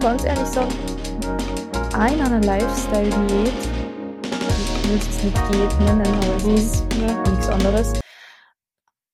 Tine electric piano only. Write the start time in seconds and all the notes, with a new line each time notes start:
Already playing: F#3 C#4 D#4 A#4 C#5
0.35 F#3 C#4 D#4 A#4
1.20 F#3 C#4 D#4 A#4
1.72 G#3 C#4 F4 A#4
2.58 G#3 C#4 F4 C5
3.11 G#3 C#4 F4 A#4
4.31 F#3 C#4 D#4 A#4
4.48 A#3 D#4 F#4 C#5
5.34 A#3 D#4 F#4 D#5
5.87 A#3 D#4 F#4 C#5
7.07 A#3 D#4 F#4 C#5
7.24 A#3 F4 G#4 C#5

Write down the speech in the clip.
ganz ehrlich sagen, auch in einer Lifestyle-Diät, die, du willst es nicht Diät nennen, aber es Mhm, ist ja. nichts anderes,